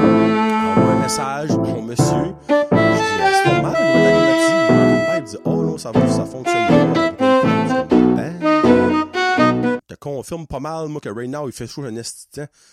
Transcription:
X:1
M:4/4
L:1/8
Q:1/4=122
K:Am
V:1 name="Bandoneon"
A4- A z3 | z2 d e a g f e- | e4- e z3 | z2 f d e c A c |
z2 ^d B d ^f d B |]
V:2 name="Violin"
A,4- A, z3 | z2 D E A G F E- | E4- E z3 | z2 F D E C A, C |
z2 ^D B, D ^F D B, |]
V:3 name="String section"
z8 | z8 | z8 | [B,CA] z2 [B,CA] z2 [B,CA] z |
[B,^DA] z2 [B,DA] z2 [B,DA] z |]
V:4 name="Upright piano" clef=bass
[A,,,A,,F,CEA] z2 [A,,,A,,F,CEA] z2 [A,,,A,,F,CEA] z | [D,,D,F,DEA] z2 [A,,,A,,F,DEA] z2 [D,,D,F,DEA] z | [E,,E,^G,B,^G] z2 [B,,,B,,E,G,B,G] z2 [E,,E,G,B,G] z | [A,,,A,,E,B,CA] z2 [E,,,E,,E,B,CA] z2 [A,,,A,,E,B,CA] z |
[B,,,B,,^F,B,^DA] z2 [^F,,,^F,,F,B,DA] z2 [B,,,B,,F,B,DA] z |]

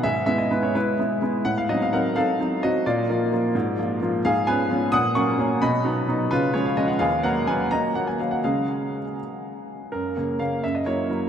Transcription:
X:1
M:6/8
L:1/16
Q:3/8=86
K:Bbphr
V:1 name="Grand piano"
[^G=e]2 e _e =B d [=EB]2 z4 | ^f =f e f [B^f]2 [=A=f]4 [^Fe]2 | [F=d]12 | [K:F#] [Ge]2 [Bg]4 [fd']2 [fc']4 |
[db]6 [EB]2 c e d f | [Ge]2 [Af]2 [Bg]2 [da]2 f g e f | [Ge]6 z6 | A4 e2 =e d c4 |]
V:2 name="Grand piano"
^G,,2 [^G,=B,=E]2 [G,B,E]2 [G,B,]2 [G,B,E]2 [G,B,E]2 | =A,,2 [^F,=CE]2 [F,CE]2 [F,CE]2 [F,CE]2 [F,CE]2 | B,,2 [F,B,F]2 [F,B,F]2 A,,2 [F,B,F]2 [F,B,F]2 | [K:F#] G,,2 [E,B,C]2 [E,B,C]2 A,,2 [F,A,C]2 [F,A,C]2 |
B,,2 [F,B,D]2 [F,B,D]2 C,2 [E,G,C]2 [E,G,C]2 | D,,2 [F,A,]2 [F,A,]2 [F,A,]2 [F,A,]2 [F,A,]2 | [C,G,C]6 z6 | F,,2 [C,A,C]2 [C,A,C]2 F,,2 [F,A,=E]2 [F,A,E]2 |]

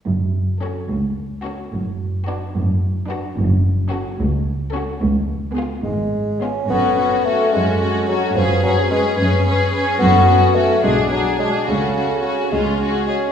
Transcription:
X:1
M:6/8
L:1/8
Q:3/8=72
K:F#m
V:1 name="Violin section"
z2 A z2 A | z2 B z2 B | z2 A z2 A | z2 G z2 G |
A A A A A A | B B B B B B | A A A G G G | A A A G G G |]
V:2 name="Violin section"
z2 F z2 F | z2 F z2 F | z2 F z2 F | z2 ^E z2 E |
F F F F F F | G G G G G G | F F F G G G | F F F ^E F G |]
V:3 name="Viola section"
z2 C z2 C | z2 D z2 D | z2 C z2 C | z2 B, z2 B, |
C C C C C C | C C C C C C | C C C D D D | C C C C C C |]
V:4 name="Bassoon" clef=bass
z6 | z6 | z6 | z3 G,2 C |
B,2 A, G,2 F, | ^E, F, G, z3 | B,2 A, G, F, G, | C,3 G,2 C |]
V:5 name="Cello section" clef=bass
F,,3 C,,3 | F,,3 F,,3 | F,,3 C,,3 | C,,3 G,,3 |
F,,3 F,,3 | F,,3 F,,3 | F,,3 B,,3 | C,,3 C,,3 |]
V:6 name="Double bass section" clef=bass
F,,,3 C,,3 | F,,,3 F,,,3 | F,,,3 C,,3 | C,,3 G,,,3 |
F,,,2 z4 | F,,,2 z4 | F,,,2 z B,,,2 z | C,,2 z C,,2 z |]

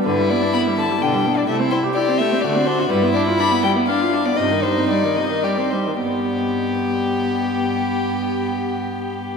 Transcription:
X:1
M:3/4
L:1/16
Q:1/4=118
K:G
V:1 name="Violin"
B2 d2 b2 a2 g3 d | e2 c2 d2 e2 d2 c2 | B2 d2 b2 g2 =f3 d | _e2 c2 d2 e2 d2 c2 |
G12- | G12 |]
V:2 name="Violin"
E8 D4 | E4 G4 F4 | E8 D4 | _E8 G2 z2 |
G12- | G12 |]
V:3 name="Viola"
D, G, B, D B, G, D, G, D, G, B, D | A, C E G E C A, C A, C D F | G, B, D =F D B, G, B, D F D B, | C, _E, G, C G, E, C, E, G, C G, E, |
B,12- | B,12 |]
V:4 name="Cello" clef=bass
G,,4 z4 B,,4 | C,4 z4 D,4 | G,,4 z8 | G,,4 z8 |
G,,12- | G,,12 |]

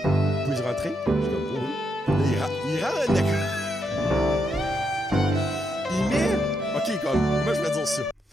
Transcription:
X:1
M:4/4
L:1/16
Q:1/4=118
K:G
V:1 name="Violin"
e4 d4 B4 A4 | B8 e6 d2- | d4 g4 f2 e4 c2 | d4 e2 d8 d2 |]
V:2 name="Grand piano" clef=bass
[G,,,G,,D,G,B,G]2 z6 [D,,D,G,B,G]2 z6 | [G,,,G,,E,G,B,G]2 z6 [G,,,G,,E,G,B,G]2 z4 z/2 A,,,/2 _B,,,/2 =B,,,/2 | [C,,C,D,G,CE]2 z6 [G,,,G,,D,G,CE]2 z4 z/2 B,,,/2 C,,/2 ^C,,/2 | [D,,D,G,B,G]2 z6 [D,,D,F,A,F]2 z6 |]
V:3 name="Double bass" clef=bass
G,,,2 z6 D,,2 z6 | G,,,2 z6 G,,,2 z4 _B,,,2 | C,,2 z6 G,,,2 z4 C,,2 | D,,2 z6 D,,2 z6 |]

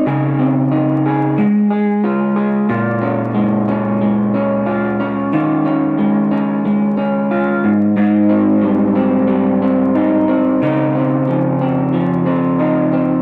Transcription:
X:1
M:4/4
L:1/8
Q:1/4=91
K:Bbdor
V:1 name="Clean electric guitar"
[D,A] C E A A, A F A | [B,,F] D A, D A, D F D | [E,F] D A, D A, D F A,, | [A,,E] C G, C G, C E C |
[D,E] C F, C F, C E C |]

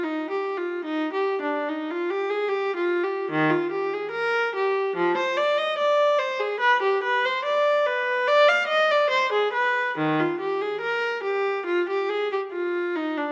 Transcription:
X:1
M:4/4
L:1/16
Q:1/4=73
K:Gphr
V:1 name="Viola"
(3E2 G2 F2 (3E2 G2 D2 E F G A (3G2 F2 G2 | E, F G A B2 G2 F, c d e d2 c A | =B G B c d2 B2 d f e d c A B2 | E, F G A B2 G2 F G A G F2 E D |]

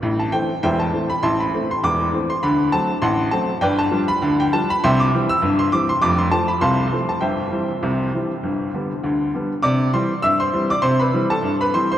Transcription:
X:1
M:2/4
L:1/16
Q:"Swing 16ths" 1/4=100
K:C
V:1 name="Upright piano"
z a g2 [ceg] a2 b | [eac'] b2 c' d'3 c' | b2 a2 [^fac']2 a2 | [Bdg] a2 b2 g a b |
[egc'] d'2 e'2 c' d' c' | d' c' a b [fac']3 a | [ceg]8- | [ceg]6 z2 |
[dd']2 [cc']2 [ee'] [cc']2 [dd'] | [cc'] [Bb]2 [Aa]2 [Bb] [cc'] [cc'] |]
V:2 name="Upright piano" clef=bass
[A,,,A,,]2 [E,A,C]2 [E,,,E,,]2 [E,A,C]2 | [A,,,A,,]2 [E,A,C]2 [E,,,E,,]2 [E,A,C]2 | [D,,D,]2 [^F,A,C]2 [A,,,A,,]2 [F,A,C]2 | [G,,,G,,]2 [F,G,D]2 [D,,D,]2 [F,G,D]2 |
[C,,C,]2 [E,G,C]2 [G,,,G,,]2 [E,G,C]2 | [F,,,F,,]2 [F,A,C]2 [C,,C,]2 [F,A,C]2 | [G,,,G,,]2 [E,G,C]2 [C,,C,]2 [E,G,C]2 | [G,,,G,,]2 [D,G,B,]2 [D,,D,]2 [D,G,B,]2 |
C,2 [E,G,C]2 G,,2 [E,G,C]2 | C,2 [E,G,C]2 G,,2 [E,G,C]2 |]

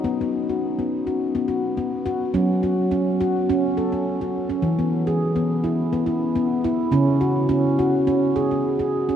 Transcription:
X:1
M:4/4
L:1/16
Q:1/4=105
K:Bmix
V:1 name="Handpan"
z B,2 F2 B,2 F2 B, F2 B,2 F2 | C2 F2 C2 F2 C2 A C2 F2 C | z B,2 G2 B,2 E2 B, E2 B,2 E2 | C2 F2 C2 F2 C2 G C2 G2 C |]
V:2 name="Handpan" clef=bass
B,16 | F,16 | E,16 | C,16 |]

